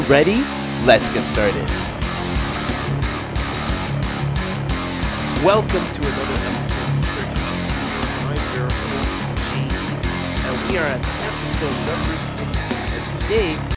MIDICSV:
0, 0, Header, 1, 4, 480
1, 0, Start_track
1, 0, Tempo, 334076
1, 22, Time_signature, 4, 2, 24, 8
1, 19755, End_track
2, 0, Start_track
2, 0, Title_t, "Distorted electric guitar"
2, 0, Program_c, 0, 30
2, 41, Note_on_c, 0, 38, 115
2, 505, Note_off_c, 0, 38, 0
2, 519, Note_on_c, 0, 37, 106
2, 1461, Note_off_c, 0, 37, 0
2, 1467, Note_on_c, 0, 38, 93
2, 1939, Note_off_c, 0, 38, 0
2, 1952, Note_on_c, 0, 37, 103
2, 2165, Note_off_c, 0, 37, 0
2, 2182, Note_on_c, 0, 37, 72
2, 2376, Note_off_c, 0, 37, 0
2, 2424, Note_on_c, 0, 42, 108
2, 2658, Note_off_c, 0, 42, 0
2, 2668, Note_on_c, 0, 37, 78
2, 2860, Note_off_c, 0, 37, 0
2, 2910, Note_on_c, 0, 41, 108
2, 3382, Note_off_c, 0, 41, 0
2, 3388, Note_on_c, 0, 37, 107
2, 3621, Note_off_c, 0, 37, 0
2, 3638, Note_on_c, 0, 38, 114
2, 3862, Note_off_c, 0, 38, 0
2, 3868, Note_on_c, 0, 37, 108
2, 4100, Note_off_c, 0, 37, 0
2, 4119, Note_on_c, 0, 37, 73
2, 4306, Note_off_c, 0, 37, 0
2, 4348, Note_on_c, 0, 38, 113
2, 4581, Note_off_c, 0, 38, 0
2, 4587, Note_on_c, 0, 37, 83
2, 4780, Note_off_c, 0, 37, 0
2, 4831, Note_on_c, 0, 37, 112
2, 5058, Note_off_c, 0, 37, 0
2, 5064, Note_on_c, 0, 38, 107
2, 5296, Note_off_c, 0, 38, 0
2, 5302, Note_on_c, 0, 42, 106
2, 5538, Note_off_c, 0, 42, 0
2, 5561, Note_on_c, 0, 37, 83
2, 5747, Note_off_c, 0, 37, 0
2, 5786, Note_on_c, 0, 37, 110
2, 6016, Note_off_c, 0, 37, 0
2, 6033, Note_on_c, 0, 37, 75
2, 6223, Note_off_c, 0, 37, 0
2, 6265, Note_on_c, 0, 42, 109
2, 6500, Note_off_c, 0, 42, 0
2, 6507, Note_on_c, 0, 37, 77
2, 6700, Note_off_c, 0, 37, 0
2, 6758, Note_on_c, 0, 41, 111
2, 7220, Note_off_c, 0, 41, 0
2, 7225, Note_on_c, 0, 37, 108
2, 7456, Note_off_c, 0, 37, 0
2, 7461, Note_on_c, 0, 38, 116
2, 7699, Note_off_c, 0, 38, 0
2, 7704, Note_on_c, 0, 37, 103
2, 7926, Note_off_c, 0, 37, 0
2, 7944, Note_on_c, 0, 37, 75
2, 8139, Note_off_c, 0, 37, 0
2, 8181, Note_on_c, 0, 38, 110
2, 8418, Note_off_c, 0, 38, 0
2, 8428, Note_on_c, 0, 37, 78
2, 8621, Note_off_c, 0, 37, 0
2, 8672, Note_on_c, 0, 37, 102
2, 8904, Note_off_c, 0, 37, 0
2, 8917, Note_on_c, 0, 38, 102
2, 9146, Note_off_c, 0, 38, 0
2, 9167, Note_on_c, 0, 42, 108
2, 9391, Note_off_c, 0, 42, 0
2, 9401, Note_on_c, 0, 37, 81
2, 9587, Note_off_c, 0, 37, 0
2, 9636, Note_on_c, 0, 37, 107
2, 9859, Note_off_c, 0, 37, 0
2, 9877, Note_on_c, 0, 37, 75
2, 10065, Note_off_c, 0, 37, 0
2, 10112, Note_on_c, 0, 42, 109
2, 10343, Note_off_c, 0, 42, 0
2, 10360, Note_on_c, 0, 37, 69
2, 10547, Note_off_c, 0, 37, 0
2, 10599, Note_on_c, 0, 41, 102
2, 11067, Note_off_c, 0, 41, 0
2, 11084, Note_on_c, 0, 37, 106
2, 11302, Note_off_c, 0, 37, 0
2, 11308, Note_on_c, 0, 38, 108
2, 11541, Note_off_c, 0, 38, 0
2, 11554, Note_on_c, 0, 37, 110
2, 11784, Note_off_c, 0, 37, 0
2, 11799, Note_on_c, 0, 37, 69
2, 11986, Note_off_c, 0, 37, 0
2, 12038, Note_on_c, 0, 38, 105
2, 12266, Note_off_c, 0, 38, 0
2, 12287, Note_on_c, 0, 37, 77
2, 12469, Note_off_c, 0, 37, 0
2, 12506, Note_on_c, 0, 37, 118
2, 12740, Note_off_c, 0, 37, 0
2, 12753, Note_on_c, 0, 38, 104
2, 12983, Note_off_c, 0, 38, 0
2, 12991, Note_on_c, 0, 42, 115
2, 13222, Note_off_c, 0, 42, 0
2, 13242, Note_on_c, 0, 37, 78
2, 13427, Note_off_c, 0, 37, 0
2, 13475, Note_on_c, 0, 37, 112
2, 13690, Note_off_c, 0, 37, 0
2, 13707, Note_on_c, 0, 37, 72
2, 13899, Note_off_c, 0, 37, 0
2, 13936, Note_on_c, 0, 42, 104
2, 14174, Note_off_c, 0, 42, 0
2, 14192, Note_on_c, 0, 37, 80
2, 14381, Note_off_c, 0, 37, 0
2, 14416, Note_on_c, 0, 41, 106
2, 14891, Note_off_c, 0, 41, 0
2, 14897, Note_on_c, 0, 37, 109
2, 15134, Note_off_c, 0, 37, 0
2, 15148, Note_on_c, 0, 38, 106
2, 15379, Note_off_c, 0, 38, 0
2, 15390, Note_on_c, 0, 37, 111
2, 15621, Note_off_c, 0, 37, 0
2, 15641, Note_on_c, 0, 37, 72
2, 15825, Note_off_c, 0, 37, 0
2, 15865, Note_on_c, 0, 38, 112
2, 16087, Note_off_c, 0, 38, 0
2, 16105, Note_on_c, 0, 38, 103
2, 16573, Note_off_c, 0, 38, 0
2, 16579, Note_on_c, 0, 37, 96
2, 17055, Note_off_c, 0, 37, 0
2, 17060, Note_on_c, 0, 38, 112
2, 17294, Note_off_c, 0, 38, 0
2, 17300, Note_on_c, 0, 37, 108
2, 17535, Note_off_c, 0, 37, 0
2, 17551, Note_on_c, 0, 37, 77
2, 17740, Note_off_c, 0, 37, 0
2, 17785, Note_on_c, 0, 37, 78
2, 17976, Note_off_c, 0, 37, 0
2, 18034, Note_on_c, 0, 44, 101
2, 18262, Note_off_c, 0, 44, 0
2, 18269, Note_on_c, 0, 37, 101
2, 18499, Note_off_c, 0, 37, 0
2, 18511, Note_on_c, 0, 38, 99
2, 18740, Note_off_c, 0, 38, 0
2, 18755, Note_on_c, 0, 37, 77
2, 18941, Note_off_c, 0, 37, 0
2, 18986, Note_on_c, 0, 37, 116
2, 19217, Note_off_c, 0, 37, 0
2, 19235, Note_on_c, 0, 42, 112
2, 19454, Note_off_c, 0, 42, 0
2, 19460, Note_on_c, 0, 37, 77
2, 19653, Note_off_c, 0, 37, 0
2, 19708, Note_on_c, 0, 37, 112
2, 19755, Note_off_c, 0, 37, 0
2, 19755, End_track
3, 0, Start_track
3, 0, Title_t, "Picked electric bass"
3, 0, Program_c, 1, 34
3, 1936, Note_on_c, 1, 25, 98
3, 2164, Note_off_c, 1, 25, 0
3, 2199, Note_on_c, 1, 25, 85
3, 2407, Note_off_c, 1, 25, 0
3, 2415, Note_on_c, 1, 30, 101
3, 2644, Note_off_c, 1, 30, 0
3, 2664, Note_on_c, 1, 25, 87
3, 2888, Note_off_c, 1, 25, 0
3, 2895, Note_on_c, 1, 29, 91
3, 3347, Note_off_c, 1, 29, 0
3, 3381, Note_on_c, 1, 25, 100
3, 3607, Note_off_c, 1, 25, 0
3, 3622, Note_on_c, 1, 26, 101
3, 3848, Note_off_c, 1, 26, 0
3, 3861, Note_on_c, 1, 25, 106
3, 4088, Note_off_c, 1, 25, 0
3, 4115, Note_on_c, 1, 25, 84
3, 4329, Note_off_c, 1, 25, 0
3, 4338, Note_on_c, 1, 26, 104
3, 4566, Note_off_c, 1, 26, 0
3, 4591, Note_on_c, 1, 25, 77
3, 4810, Note_off_c, 1, 25, 0
3, 4819, Note_on_c, 1, 25, 96
3, 5047, Note_off_c, 1, 25, 0
3, 5074, Note_on_c, 1, 26, 101
3, 5291, Note_off_c, 1, 26, 0
3, 5300, Note_on_c, 1, 30, 94
3, 5527, Note_off_c, 1, 30, 0
3, 5559, Note_on_c, 1, 25, 91
3, 5778, Note_off_c, 1, 25, 0
3, 5790, Note_on_c, 1, 25, 98
3, 6013, Note_off_c, 1, 25, 0
3, 6047, Note_on_c, 1, 25, 89
3, 6255, Note_off_c, 1, 25, 0
3, 6263, Note_on_c, 1, 30, 107
3, 6489, Note_off_c, 1, 30, 0
3, 6518, Note_on_c, 1, 25, 78
3, 6737, Note_off_c, 1, 25, 0
3, 6745, Note_on_c, 1, 29, 87
3, 7194, Note_off_c, 1, 29, 0
3, 7224, Note_on_c, 1, 25, 97
3, 7450, Note_off_c, 1, 25, 0
3, 7464, Note_on_c, 1, 26, 105
3, 7690, Note_off_c, 1, 26, 0
3, 7702, Note_on_c, 1, 25, 106
3, 7929, Note_off_c, 1, 25, 0
3, 7942, Note_on_c, 1, 25, 80
3, 8169, Note_off_c, 1, 25, 0
3, 8178, Note_on_c, 1, 26, 102
3, 8407, Note_off_c, 1, 26, 0
3, 8425, Note_on_c, 1, 25, 87
3, 8650, Note_off_c, 1, 25, 0
3, 8660, Note_on_c, 1, 25, 91
3, 8888, Note_off_c, 1, 25, 0
3, 8909, Note_on_c, 1, 26, 93
3, 9124, Note_off_c, 1, 26, 0
3, 9133, Note_on_c, 1, 30, 92
3, 9364, Note_off_c, 1, 30, 0
3, 9388, Note_on_c, 1, 25, 81
3, 9603, Note_off_c, 1, 25, 0
3, 9612, Note_on_c, 1, 25, 99
3, 9844, Note_off_c, 1, 25, 0
3, 9870, Note_on_c, 1, 25, 92
3, 10084, Note_off_c, 1, 25, 0
3, 10093, Note_on_c, 1, 30, 92
3, 10324, Note_off_c, 1, 30, 0
3, 10336, Note_on_c, 1, 25, 80
3, 10566, Note_off_c, 1, 25, 0
3, 10576, Note_on_c, 1, 29, 99
3, 11029, Note_off_c, 1, 29, 0
3, 11059, Note_on_c, 1, 25, 97
3, 11287, Note_off_c, 1, 25, 0
3, 11313, Note_on_c, 1, 26, 102
3, 11530, Note_off_c, 1, 26, 0
3, 11539, Note_on_c, 1, 25, 96
3, 11767, Note_off_c, 1, 25, 0
3, 11785, Note_on_c, 1, 25, 86
3, 12010, Note_off_c, 1, 25, 0
3, 12018, Note_on_c, 1, 26, 99
3, 12246, Note_off_c, 1, 26, 0
3, 12268, Note_on_c, 1, 25, 88
3, 12486, Note_off_c, 1, 25, 0
3, 12495, Note_on_c, 1, 25, 99
3, 12724, Note_off_c, 1, 25, 0
3, 12753, Note_on_c, 1, 26, 108
3, 12969, Note_off_c, 1, 26, 0
3, 12978, Note_on_c, 1, 30, 94
3, 13205, Note_off_c, 1, 30, 0
3, 13228, Note_on_c, 1, 25, 94
3, 13451, Note_off_c, 1, 25, 0
3, 13458, Note_on_c, 1, 25, 95
3, 13686, Note_off_c, 1, 25, 0
3, 13709, Note_on_c, 1, 25, 84
3, 13931, Note_off_c, 1, 25, 0
3, 13939, Note_on_c, 1, 30, 98
3, 14166, Note_off_c, 1, 30, 0
3, 14190, Note_on_c, 1, 25, 87
3, 14412, Note_off_c, 1, 25, 0
3, 14420, Note_on_c, 1, 29, 86
3, 14869, Note_off_c, 1, 29, 0
3, 14896, Note_on_c, 1, 25, 100
3, 15124, Note_off_c, 1, 25, 0
3, 15136, Note_on_c, 1, 26, 99
3, 15364, Note_off_c, 1, 26, 0
3, 15375, Note_on_c, 1, 25, 106
3, 15603, Note_off_c, 1, 25, 0
3, 15622, Note_on_c, 1, 25, 84
3, 15847, Note_off_c, 1, 25, 0
3, 15854, Note_on_c, 1, 26, 98
3, 16077, Note_off_c, 1, 26, 0
3, 16085, Note_on_c, 1, 26, 95
3, 16541, Note_off_c, 1, 26, 0
3, 16572, Note_on_c, 1, 25, 92
3, 17024, Note_off_c, 1, 25, 0
3, 17055, Note_on_c, 1, 26, 103
3, 17283, Note_off_c, 1, 26, 0
3, 17293, Note_on_c, 1, 25, 102
3, 17522, Note_off_c, 1, 25, 0
3, 17549, Note_on_c, 1, 25, 86
3, 17770, Note_off_c, 1, 25, 0
3, 17782, Note_on_c, 1, 25, 87
3, 18006, Note_off_c, 1, 25, 0
3, 18014, Note_on_c, 1, 32, 87
3, 18241, Note_off_c, 1, 32, 0
3, 18269, Note_on_c, 1, 25, 92
3, 18490, Note_off_c, 1, 25, 0
3, 18496, Note_on_c, 1, 26, 99
3, 18723, Note_off_c, 1, 26, 0
3, 18754, Note_on_c, 1, 25, 81
3, 18966, Note_off_c, 1, 25, 0
3, 18974, Note_on_c, 1, 25, 97
3, 19201, Note_off_c, 1, 25, 0
3, 19212, Note_on_c, 1, 30, 103
3, 19440, Note_off_c, 1, 30, 0
3, 19456, Note_on_c, 1, 25, 89
3, 19682, Note_off_c, 1, 25, 0
3, 19692, Note_on_c, 1, 25, 97
3, 19755, Note_off_c, 1, 25, 0
3, 19755, End_track
4, 0, Start_track
4, 0, Title_t, "Drums"
4, 1459, Note_on_c, 9, 38, 67
4, 1602, Note_off_c, 9, 38, 0
4, 1703, Note_on_c, 9, 38, 89
4, 1847, Note_off_c, 9, 38, 0
4, 1934, Note_on_c, 9, 49, 127
4, 1934, Note_on_c, 9, 57, 71
4, 1937, Note_on_c, 9, 36, 123
4, 2077, Note_off_c, 9, 49, 0
4, 2077, Note_off_c, 9, 57, 0
4, 2081, Note_off_c, 9, 36, 0
4, 2413, Note_on_c, 9, 57, 79
4, 2416, Note_on_c, 9, 36, 126
4, 2556, Note_off_c, 9, 57, 0
4, 2560, Note_off_c, 9, 36, 0
4, 2897, Note_on_c, 9, 57, 68
4, 2898, Note_on_c, 9, 36, 111
4, 3041, Note_off_c, 9, 57, 0
4, 3042, Note_off_c, 9, 36, 0
4, 3381, Note_on_c, 9, 36, 112
4, 3383, Note_on_c, 9, 57, 71
4, 3524, Note_off_c, 9, 36, 0
4, 3527, Note_off_c, 9, 57, 0
4, 3862, Note_on_c, 9, 36, 122
4, 3865, Note_on_c, 9, 57, 66
4, 3868, Note_on_c, 9, 38, 124
4, 4006, Note_off_c, 9, 36, 0
4, 4009, Note_off_c, 9, 57, 0
4, 4011, Note_off_c, 9, 38, 0
4, 4342, Note_on_c, 9, 36, 118
4, 4343, Note_on_c, 9, 57, 70
4, 4486, Note_off_c, 9, 36, 0
4, 4487, Note_off_c, 9, 57, 0
4, 4822, Note_on_c, 9, 36, 120
4, 4823, Note_on_c, 9, 57, 63
4, 4966, Note_off_c, 9, 36, 0
4, 4967, Note_off_c, 9, 57, 0
4, 5300, Note_on_c, 9, 57, 73
4, 5303, Note_on_c, 9, 36, 118
4, 5443, Note_off_c, 9, 57, 0
4, 5447, Note_off_c, 9, 36, 0
4, 5786, Note_on_c, 9, 36, 121
4, 5787, Note_on_c, 9, 57, 73
4, 5929, Note_off_c, 9, 36, 0
4, 5931, Note_off_c, 9, 57, 0
4, 6265, Note_on_c, 9, 36, 124
4, 6265, Note_on_c, 9, 57, 74
4, 6409, Note_off_c, 9, 36, 0
4, 6409, Note_off_c, 9, 57, 0
4, 6739, Note_on_c, 9, 57, 70
4, 6744, Note_on_c, 9, 36, 112
4, 6883, Note_off_c, 9, 57, 0
4, 6888, Note_off_c, 9, 36, 0
4, 7220, Note_on_c, 9, 57, 69
4, 7225, Note_on_c, 9, 36, 112
4, 7364, Note_off_c, 9, 57, 0
4, 7368, Note_off_c, 9, 36, 0
4, 7702, Note_on_c, 9, 57, 71
4, 7703, Note_on_c, 9, 36, 112
4, 7705, Note_on_c, 9, 38, 122
4, 7846, Note_off_c, 9, 57, 0
4, 7847, Note_off_c, 9, 36, 0
4, 7849, Note_off_c, 9, 38, 0
4, 8178, Note_on_c, 9, 57, 70
4, 8180, Note_on_c, 9, 36, 112
4, 8321, Note_off_c, 9, 57, 0
4, 8324, Note_off_c, 9, 36, 0
4, 8658, Note_on_c, 9, 57, 62
4, 8659, Note_on_c, 9, 36, 113
4, 8801, Note_off_c, 9, 57, 0
4, 8803, Note_off_c, 9, 36, 0
4, 9131, Note_on_c, 9, 57, 70
4, 9136, Note_on_c, 9, 36, 115
4, 9274, Note_off_c, 9, 57, 0
4, 9280, Note_off_c, 9, 36, 0
4, 9378, Note_on_c, 9, 38, 63
4, 9521, Note_off_c, 9, 38, 0
4, 9612, Note_on_c, 9, 55, 90
4, 9612, Note_on_c, 9, 57, 65
4, 9614, Note_on_c, 9, 36, 115
4, 9756, Note_off_c, 9, 55, 0
4, 9756, Note_off_c, 9, 57, 0
4, 9758, Note_off_c, 9, 36, 0
4, 10096, Note_on_c, 9, 57, 78
4, 10097, Note_on_c, 9, 36, 120
4, 10240, Note_off_c, 9, 36, 0
4, 10240, Note_off_c, 9, 57, 0
4, 10575, Note_on_c, 9, 36, 109
4, 10575, Note_on_c, 9, 57, 69
4, 10719, Note_off_c, 9, 36, 0
4, 10719, Note_off_c, 9, 57, 0
4, 11056, Note_on_c, 9, 57, 79
4, 11057, Note_on_c, 9, 36, 119
4, 11200, Note_off_c, 9, 57, 0
4, 11201, Note_off_c, 9, 36, 0
4, 11533, Note_on_c, 9, 57, 74
4, 11536, Note_on_c, 9, 38, 123
4, 11537, Note_on_c, 9, 36, 112
4, 11677, Note_off_c, 9, 57, 0
4, 11679, Note_off_c, 9, 38, 0
4, 11681, Note_off_c, 9, 36, 0
4, 12016, Note_on_c, 9, 57, 67
4, 12017, Note_on_c, 9, 36, 121
4, 12160, Note_off_c, 9, 36, 0
4, 12160, Note_off_c, 9, 57, 0
4, 12492, Note_on_c, 9, 57, 70
4, 12498, Note_on_c, 9, 36, 121
4, 12636, Note_off_c, 9, 57, 0
4, 12641, Note_off_c, 9, 36, 0
4, 12979, Note_on_c, 9, 36, 118
4, 12981, Note_on_c, 9, 57, 67
4, 13123, Note_off_c, 9, 36, 0
4, 13125, Note_off_c, 9, 57, 0
4, 13456, Note_on_c, 9, 57, 66
4, 13458, Note_on_c, 9, 36, 112
4, 13600, Note_off_c, 9, 57, 0
4, 13602, Note_off_c, 9, 36, 0
4, 13938, Note_on_c, 9, 36, 127
4, 13939, Note_on_c, 9, 57, 70
4, 14082, Note_off_c, 9, 36, 0
4, 14082, Note_off_c, 9, 57, 0
4, 14418, Note_on_c, 9, 36, 114
4, 14419, Note_on_c, 9, 57, 71
4, 14562, Note_off_c, 9, 36, 0
4, 14562, Note_off_c, 9, 57, 0
4, 14896, Note_on_c, 9, 36, 122
4, 14901, Note_on_c, 9, 57, 69
4, 15040, Note_off_c, 9, 36, 0
4, 15045, Note_off_c, 9, 57, 0
4, 15367, Note_on_c, 9, 57, 68
4, 15370, Note_on_c, 9, 38, 127
4, 15373, Note_on_c, 9, 36, 115
4, 15511, Note_off_c, 9, 57, 0
4, 15514, Note_off_c, 9, 38, 0
4, 15517, Note_off_c, 9, 36, 0
4, 15849, Note_on_c, 9, 57, 76
4, 15853, Note_on_c, 9, 36, 127
4, 15993, Note_off_c, 9, 57, 0
4, 15996, Note_off_c, 9, 36, 0
4, 16337, Note_on_c, 9, 57, 64
4, 16480, Note_off_c, 9, 57, 0
4, 16576, Note_on_c, 9, 36, 109
4, 16720, Note_off_c, 9, 36, 0
4, 16819, Note_on_c, 9, 38, 73
4, 16963, Note_off_c, 9, 38, 0
4, 17056, Note_on_c, 9, 43, 92
4, 17200, Note_off_c, 9, 43, 0
4, 17296, Note_on_c, 9, 36, 113
4, 17297, Note_on_c, 9, 49, 127
4, 17297, Note_on_c, 9, 52, 66
4, 17439, Note_off_c, 9, 36, 0
4, 17441, Note_off_c, 9, 49, 0
4, 17441, Note_off_c, 9, 52, 0
4, 17774, Note_on_c, 9, 52, 74
4, 17918, Note_off_c, 9, 52, 0
4, 18015, Note_on_c, 9, 36, 107
4, 18159, Note_off_c, 9, 36, 0
4, 18257, Note_on_c, 9, 52, 74
4, 18259, Note_on_c, 9, 38, 124
4, 18400, Note_off_c, 9, 52, 0
4, 18403, Note_off_c, 9, 38, 0
4, 18497, Note_on_c, 9, 36, 111
4, 18641, Note_off_c, 9, 36, 0
4, 18736, Note_on_c, 9, 52, 71
4, 18880, Note_off_c, 9, 52, 0
4, 18976, Note_on_c, 9, 36, 110
4, 19119, Note_off_c, 9, 36, 0
4, 19212, Note_on_c, 9, 52, 69
4, 19216, Note_on_c, 9, 36, 117
4, 19356, Note_off_c, 9, 52, 0
4, 19359, Note_off_c, 9, 36, 0
4, 19693, Note_on_c, 9, 52, 76
4, 19695, Note_on_c, 9, 36, 127
4, 19755, Note_off_c, 9, 36, 0
4, 19755, Note_off_c, 9, 52, 0
4, 19755, End_track
0, 0, End_of_file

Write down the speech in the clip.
ready, let's get started. Welcome to another episode of Church X Leaders. I'm your host, Jamie, and we are at episode number 60. And today